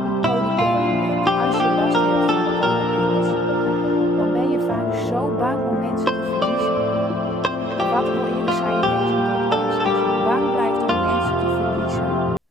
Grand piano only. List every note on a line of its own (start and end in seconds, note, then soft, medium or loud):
0.00 0.23 C3 medium
0.00 0.05 G3 medium
0.05 0.38 G3 medium
0.23 0.56 C3 medium
0.40 0.56 G3 soft
0.57 2.59 A#2 medium
0.74 1.08 D4 soft
0.91 1.24 F3 medium
1.09 1.41 D4 medium
1.26 1.59 F3 medium
1.43 1.76 D4 medium
1.61 1.93 F3 medium
1.77 2.10 D4 medium
1.95 2.27 F3 soft
2.12 2.45 D4 medium
2.29 2.96 F3 medium
2.46 2.78 D4 soft
2.63 4.66 A#2 medium
2.80 3.13 D4 soft
2.98 3.30 F3 soft
3.15 3.47 D4 soft
3.32 3.65 F3 medium
3.49 3.82 D4 soft
3.66 3.99 F3 medium
3.84 4.17 D4 soft
4.01 4.33 F3 soft
4.18 4.51 D4 soft
4.35 4.68 F3 soft
4.52 4.69 D4 soft
4.70 6.72 A2 medium
4.86 5.19 A3 soft
5.04 5.71 F3 soft
5.21 5.54 A3 soft
5.38 6.40 C4 medium
5.56 5.89 A3 soft
5.73 6.05 F3 medium
5.90 6.23 A3 medium
6.07 7.08 F3 soft
6.25 6.57 A3 soft
6.41 7.43 C4 medium
6.59 6.91 A3 soft
6.76 8.79 A2 medium
6.93 7.26 A3 soft
7.10 7.77 F3 soft
7.27 7.59 A3 medium
7.44 8.47 C4 medium
7.61 7.95 A3 soft
7.79 8.12 F3 medium
7.96 8.30 A3 medium
8.14 8.80 F3 soft
8.31 8.64 A3 medium
8.49 8.82 C4 medium
8.66 8.82 A3 soft
8.83 10.85 A#2 medium
9.00 9.33 A#3 soft
9.18 9.84 G3 medium
9.34 9.68 A#3 soft
9.51 10.53 D4 medium
9.69 10.03 A#3 medium
9.86 10.18 G3 medium
10.04 10.37 A#3 medium
10.20 10.87 G3 soft
10.39 10.71 A#3 soft
10.55 10.88 D4 medium
10.73 10.89 A#3 medium
10.90 12.37 F2 medium
11.07 11.41 F3 soft
11.24 11.92 C3 medium
11.42 11.75 F3 medium
11.59 12.37 A3 medium
11.77 12.09 F3 soft
11.93 12.26 C3 medium
12.11 12.37 F3 medium
12.28 12.37 C3 soft